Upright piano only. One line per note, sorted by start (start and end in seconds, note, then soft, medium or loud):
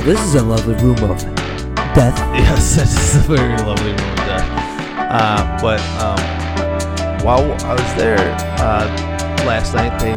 0.00 0.12 A3 medium
0.00 0.14 D4 medium
0.00 0.15 F#4 medium
0.15 1.72 A3 medium
0.15 1.74 D4 medium
0.21 1.75 E4 medium
1.77 2.13 A3 medium
1.77 2.13 D4 medium
1.77 2.14 F#4 loud
2.16 3.32 A3 medium
2.16 3.34 D4 medium
2.22 3.35 A4 medium
3.37 4.14 A3 medium
3.37 4.14 D4 medium
3.37 4.15 F#4 loud
4.18 4.93 A3 medium
4.18 4.94 D4 medium
4.18 4.95 F#4 loud
4.97 5.33 A3 medium
4.97 5.34 D4 medium
4.97 5.34 F#4 loud
5.35 6.52 G3 medium
5.35 6.53 D4 medium
5.42 6.55 F#5 medium
6.56 8.12 G3 medium
6.56 8.14 D4 medium
6.62 8.15 E4 medium
8.17 8.53 G3 medium
8.17 8.53 D4 medium
8.17 8.54 F#5 loud
8.56 9.72 G3 medium
8.56 9.74 D4 medium
8.62 9.75 G4 medium
9.76 10.15 G3 medium
9.76 10.15 D4 medium
9.76 10.15 E5 loud